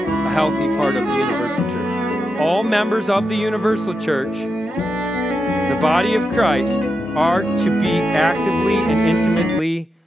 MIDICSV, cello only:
0, 0, Header, 1, 2, 480
1, 0, Start_track
1, 0, Key_signature, 3, "major"
1, 0, Tempo, 508906
1, 62, Time_signature, 3, 2, 24, 8
1, 1983, Tempo, 532387
1, 4863, Tempo, 509338
1, 8912, End_track
2, 0, Start_track
2, 0, Title_t, "Cello"
2, 0, Program_c, 0, 42
2, 50, Note_on_c, 0, 64, 79
2, 770, Note_on_c, 0, 66, 80
2, 784, Note_off_c, 0, 64, 0
2, 1001, Note_off_c, 0, 66, 0
2, 1007, Note_on_c, 0, 68, 84
2, 1242, Note_on_c, 0, 62, 73
2, 1256, Note_off_c, 0, 68, 0
2, 1488, Note_on_c, 0, 59, 84
2, 1502, Note_off_c, 0, 62, 0
2, 2206, Note_on_c, 0, 61, 61
2, 2220, Note_off_c, 0, 59, 0
2, 2451, Note_on_c, 0, 59, 62
2, 2465, Note_off_c, 0, 61, 0
2, 2931, Note_off_c, 0, 59, 0
2, 2937, Note_on_c, 0, 57, 53
2, 3887, Note_off_c, 0, 57, 0
2, 3910, Note_on_c, 0, 57, 69
2, 4386, Note_on_c, 0, 62, 82
2, 4399, Note_off_c, 0, 57, 0
2, 4869, Note_on_c, 0, 61, 93
2, 4884, Note_off_c, 0, 62, 0
2, 5347, Note_on_c, 0, 59, 81
2, 5362, Note_off_c, 0, 61, 0
2, 5815, Note_off_c, 0, 59, 0
2, 5821, Note_on_c, 0, 56, 70
2, 6532, Note_off_c, 0, 56, 0
2, 6779, Note_on_c, 0, 56, 82
2, 7260, Note_on_c, 0, 61, 97
2, 7274, Note_off_c, 0, 56, 0
2, 7737, Note_on_c, 0, 59, 96
2, 7751, Note_off_c, 0, 61, 0
2, 8218, Note_on_c, 0, 57, 111
2, 8232, Note_off_c, 0, 59, 0
2, 8707, Note_on_c, 0, 54, 89
2, 8722, Note_off_c, 0, 57, 0
2, 8912, Note_off_c, 0, 54, 0
2, 8912, End_track
0, 0, End_of_file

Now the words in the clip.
a healthy part of the universal church. All members of the universal church, the body of Christ, are to be actively and intimately